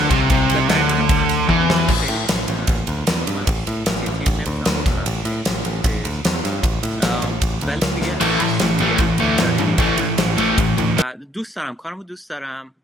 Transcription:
0.00 0.11 D3 loud
0.10 0.29 C2 medium
0.10 0.30 C3 loud
0.10 kick loud
0.10 ride medium
0.30 0.67 C2 loud
0.30 0.70 C3 loud
0.30 kick loud
0.30 ride loud
0.50 ride medium
0.69 1.45 D2 medium
0.69 1.48 D3 loud
0.69 snare loud
0.69 ride loud
0.89 ride medium
1.09 kick loud
1.09 ride loud
1.29 ride medium
1.49 1.86 E2 medium
1.49 1.88 E3 loud
1.49 kick medium
1.70 snare loud
1.88 2.04 A1 loud
1.88 kick loud
1.88 crash loud
2.08 2.24 A2 medium
2.08 ride medium
2.29 2.44 A1 medium
2.29 snare loud
2.29 ride medium
2.48 2.64 A1 medium
2.48 ride medium
2.67 2.83 A1 medium
2.67 kick loud
2.67 ride medium
2.87 3.03 D2 medium
2.87 ride medium
3.07 3.23 E2 medium
3.07 snare loud
3.07 ride medium
3.27 3.43 G2 medium
3.27 ride medium
3.47 3.63 A1 loud
3.47 kick loud
3.47 ride medium
3.67 3.82 A2 medium
3.67 ride medium
3.86 4.02 A1 medium
3.86 snare loud
3.86 ride medium
4.06 4.22 A1 medium
4.06 ride medium
4.26 4.42 A1 loud
4.26 kick loud
4.26 ride medium
4.46 4.62 D2 medium
4.46 ride medium
4.65 4.82 D2 medium
4.65 snare loud
4.65 ride medium
4.86 5.01 E1 medium
4.86 kick loud
4.86 snare soft
4.86 ride medium
5.06 5.21 A1 loud
5.06 ride medium
5.25 5.40 A2 medium
5.25 ride medium
5.45 5.61 A1 medium
5.45 snare loud
5.45 ride medium
5.65 5.80 A1 medium
5.65 ride medium
5.84 5.99 A1 loud
5.84 kick loud
5.84 ride medium
6.04 6.19 D2 medium
6.04 ride medium
6.25 6.40 E2 medium
6.25 snare loud
6.25 ride medium
6.44 6.59 G2 medium
6.44 snare soft
6.44 ride medium
6.63 6.78 A1 loud
6.63 kick loud
6.63 ride medium
6.83 6.98 A2 medium
6.83 ride medium
7.02 7.18 A1 medium
7.02 snare loud
7.02 ride medium
7.22 7.38 A1 medium
7.22 ride medium
7.42 7.57 A1 medium
7.42 kick loud
7.42 ride medium
7.61 7.77 D2 medium
7.61 ride medium
7.81 7.97 C#2 medium
7.81 snare loud
7.81 ride medium
8.01 8.16 D2 medium
8.01 snare medium
8.20 8.36 A1 loud
8.20 8.39 A2 medium
8.20 8.40 E3 medium
8.20 8.40 A3 medium
8.20 crash medium
8.20 ride medium
8.40 8.56 A2 medium
8.40 8.59 A2 medium
8.40 8.59 E3 medium
8.40 ride medium
8.59 8.76 A1 medium
8.59 8.78 A2 medium
8.59 8.78 E3 medium
8.59 snare loud
8.59 ride medium
8.79 8.96 A1 medium
8.79 8.99 A2 medium
8.79 8.99 E3 medium
8.79 8.99 A3 medium
8.79 ride medium
8.98 9.14 A1 loud
8.98 9.18 A2 medium
8.98 9.18 E3 medium
8.98 kick loud
8.98 ride medium
9.18 9.35 D2 medium
9.18 9.38 A2 loud
9.18 9.38 E3 medium
9.18 9.39 A3 loud
9.18 ride medium
9.38 9.55 E2 medium
9.38 9.57 A2 medium
9.38 9.57 E3 medium
9.38 snare loud
9.38 ride medium
9.58 9.74 G2 medium
9.58 9.77 A2 medium
9.58 9.77 E3 medium
9.58 ride medium
9.78 9.94 A1 loud
9.78 9.97 A2 medium
9.78 9.97 E3 medium
9.78 9.98 A3 medium
9.78 kick loud
9.78 ride medium
9.98 10.14 A2 medium
9.98 10.16 A2 medium
9.98 10.16 E3 medium
9.98 ride medium
10.18 10.33 A1 medium
10.18 10.36 A2 medium
10.18 10.36 E3 medium
10.18 snare loud
10.18 ride medium
10.38 10.53 A1 medium
10.38 10.56 A2 medium
10.38 10.56 E3 loud
10.38 10.57 A3 loud
10.38 ride medium
10.57 10.73 A1 loud
10.57 10.75 A2 medium
10.57 10.75 E3 medium
10.57 kick loud
10.57 ride loud
10.77 10.93 D2 medium
10.77 10.95 A2 medium
10.77 10.95 E3 medium
10.77 ride medium
10.98 11.02 F#1 medium
10.98 11.02 A2 medium
10.98 11.02 E3 loud
10.98 11.02 A3 loud
10.98 snare loud
10.98 ride medium

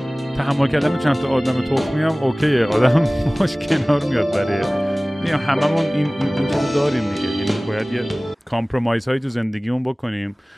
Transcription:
0.00 0.46 C2 medium
0.00 0.78 C3 medium
0.00 0.81 E3 medium
0.00 0.81 A#3 soft
0.00 0.81 A#3 medium
0.00 0.79 C4 medium
0.00 0.79 C4 soft
0.00 0.82 E4 medium
0.00 0.81 G4 medium
0.00 0.82 G4 medium
0.00 0.82 C5 medium
0.18 closed hi-hat soft
0.50 0.79 G1 medium
0.50 closed hi-hat medium
0.80 1.45 F1 medium
0.80 1.75 F3 medium
0.80 2.70 A3 soft
0.80 1.76 C4 medium
0.80 1.75 C4 soft
0.80 1.77 F4 medium
0.80 1.75 A4 medium
0.80 1.78 A4 medium
0.80 kick medium
0.80 closed hi-hat medium
1.14 closed hi-hat soft
1.45 1.75 G1 medium
1.45 closed hi-hat medium
1.76 2.37 A1 medium
1.76 2.69 A2 medium
1.76 2.71 E3 medium
1.76 2.72 C#4 medium
1.76 2.71 C#4 soft
1.76 2.72 E4 medium
1.76 2.71 G4 medium
1.76 2.73 G4 medium
1.76 2.71 A4 medium
1.76 1.85 D5 medium
1.76 snare medium
1.76 closed hi-hat medium
1.86 2.77 E5 medium
2.10 closed hi-hat soft
2.40 2.70 C#2 medium
2.40 kick medium
2.40 closed hi-hat medium
2.70 3.32 D2 medium
2.70 3.64 D3 medium
2.70 4.61 A3 medium
2.70 4.61 D4 soft
2.70 3.96 F4 medium
2.70 4.61 F4 medium
2.70 4.61 A4 medium
2.70 3.97 A4 medium
2.70 kick loud
2.70 closed hi-hat medium
2.77 2.81 C#5 medium
2.82 4.02 D5 medium
3.05 closed hi-hat soft
3.36 4.27 E2 medium
3.36 kick medium
3.36 closed hi-hat medium
3.68 snare medium
3.68 closed hi-hat medium
4.01 4.16 E4 soft
4.01 4.16 C5 medium
4.01 closed hi-hat soft
4.16 4.31 F4 soft
4.16 4.31 D5 medium
4.32 4.61 F1 medium
4.32 4.47 G4 medium
4.32 4.47 E5 medium
4.32 closed hi-hat medium
4.48 4.78 A4 soft
4.48 4.78 F5 soft
4.61 5.22 G1 medium
4.61 5.54 G2 medium
4.61 5.57 D3 medium
4.61 6.50 G3 medium
4.61 5.57 C4 soft
4.61 5.54 G4 medium
4.61 6.51 G4 medium
4.61 5.58 C5 medium
4.61 5.57 D5 medium
4.61 kick loud
4.61 closed hi-hat medium
4.96 closed hi-hat soft
5.26 5.55 A1 medium
5.26 kick medium
5.26 closed hi-hat medium
5.55 6.22 G1 medium
5.55 6.49 G2 medium
5.55 6.52 D3 medium
5.55 6.51 B3 soft
5.55 6.52 G4 medium
5.55 6.53 B4 medium
5.55 6.54 D5 medium
5.60 snare soft
5.76 snare soft
6.05 mid tom medium
6.20 6.51 F1 medium
6.20 6.51 D4 medium
6.20 7.12 B4 medium
6.20 mid tom medium
6.37 floor tom medium
6.50 7.44 E1 medium
6.50 7.44 E3 medium
6.50 6.94 A3 soft
6.50 6.95 B3 soft
6.50 8.35 D4 medium
6.50 6.95 D4 medium
6.50 8.35 E4 medium
6.50 8.35 A4 medium
6.50 kick loud
6.50 crash loud
6.55 8.35 B4 medium
6.55 8.35 E5 medium
6.85 ride soft
7.15 7.77 B3 medium
7.15 7.79 D4 medium
7.15 8.14 G4 loud
7.15 ride medium
7.47 8.07 A1 loud
7.47 snare loud
7.47 ride medium
7.78 8.07 A3 soft
7.78 8.08 B3 soft
7.78 8.08 D4 medium
7.78 ride soft
8.10 8.35 G1 medium
8.10 8.35 A4 medium
8.10 kick medium
8.10 ride medium

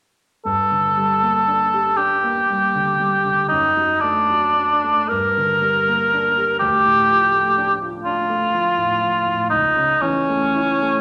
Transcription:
0.45 3.46 G2 soft
0.45 1.98 A4 soft
0.71 1.12 D3 soft
0.97 1.37 G3 soft
1.22 1.62 A#3 soft
1.47 1.88 D4 soft
1.74 2.14 G4 soft
1.97 2.38 D4 soft
1.97 3.48 G4 soft
2.23 2.64 A#3 soft
2.50 2.90 G3 soft
2.75 3.15 D3 soft
3.00 3.40 G3 soft
3.25 3.50 D3 soft
3.49 5.08 F#2 soft
3.49 4.02 D#4 soft
3.77 4.20 F#3 soft
4.01 4.47 A3 soft
4.01 5.10 D4 soft
4.30 4.74 F#3 soft
4.57 5.00 D4 soft
4.84 5.11 A3 soft
5.09 6.58 G2 soft
5.09 6.59 A#4 medium
5.38 5.78 D3 soft
5.62 6.02 G3 soft
5.88 6.28 A#3 soft
6.13 6.52 D4 soft
6.37 6.61 G4 soft
6.59 9.46 D2 soft
6.59 7.74 G4 medium
6.85 7.24 A2 soft
7.09 7.47 F3 soft
7.34 7.71 A3 soft
7.57 7.95 D4 soft
7.82 8.20 F4 soft
8.03 8.43 D4 soft
8.03 9.46 F4 soft
8.29 8.67 A3 soft
8.54 8.92 F3 soft
8.77 9.16 A2 soft
9.01 9.40 F3 soft
9.26 9.51 A2 soft
9.50 11.00 C#2 soft
9.50 10.03 D#4 medium
9.76 10.18 C#3 soft
10.01 10.45 E3 soft
10.01 11.00 C#4 medium
10.29 10.72 A3 soft
10.56 10.98 E4 soft
10.82 11.00 A3 soft

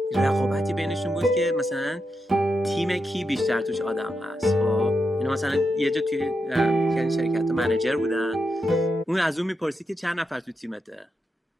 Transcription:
0.00 0.12 F#4 soft
0.00 0.51 A4 medium
0.00 0.16 B4 loud
0.14 1.20 G2 medium
0.14 1.22 G4 medium
0.52 0.86 D4 soft
0.87 2.64 D4 soft
1.21 2.30 B4 loud
1.21 muted nylon-string guitar stroke medium
2.29 3.35 G2 medium
2.29 4.09 G4 medium
2.65 3.38 D4 soft
3.36 4.09 A4 medium
3.36 muted nylon-string guitar stroke medium
3.73 4.45 C4 soft
4.09 4.42 D4 soft
4.43 5.49 G2 medium
4.43 5.50 A4 loud
4.79 6.20 G4 soft
5.49 muted nylon-string guitar stroke medium
5.54 6.58 A4 loud
6.20 6.58 G4 soft
6.55 7.62 E3 medium
6.55 7.56 G4 medium
6.91 7.96 E4 soft
7.56 7.63 B4 medium
7.61 8.33 A4 medium
7.61 muted nylon-string guitar stroke medium
7.97 8.65 E4 soft
8.33 8.62 G4 soft
8.63 9.05 A4 medium
8.68 9.05 E3 medium
8.68 9.05 B4 medium

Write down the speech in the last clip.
رقابتی بینشون بود که مثلا تیم کی بیشتر توش آدم هست؟ خب اینو مثلا یه جا توی یکی شرکت manager بودن. اون از اون می‌پرسی که چند نفر تو تیمته؟